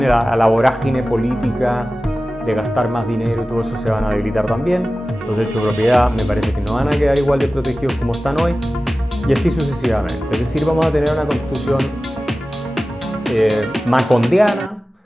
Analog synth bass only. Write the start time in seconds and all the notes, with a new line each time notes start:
0.09 F#1
2.04 D#1
3.99 D#1
6.06 A#1
6.18 A#1
6.31 A#1
6.55 A#1
6.67 A#1
6.79 A#1
7.04 A#1
7.16 A#1
7.28 A#1
7.53 A#1
7.65 A#1
7.77 A#1
8.02 A#1
8.14 A#1
8.26 A#1
8.50 A#1
8.62 A#1
8.75 A#1
8.99 C#2
9.11 C#2
9.23 C#2
9.48 A#1
9.60 A#1
9.72 A#1
9.97 C#2
10.09 C#2
10.21 C#2
10.46 C#2
10.58 C#2
10.70 C#2
10.94 C#2
11.06 C#2
11.19 C#2
11.43 C#2
11.55 C#2
11.67 C#2
11.92 C#2
12.04 C#2
12.16 C#2
12.41 C#2
12.53 C#2
12.65 C#2
12.89 F2
13.01 C#2
13.14 C#2
13.38 C#2
13.50 C#2
13.62 C#2
13.87 F#1
13.99 F#1
14.11 F#1
14.36 F#1
14.48 F#1
14.60 F#1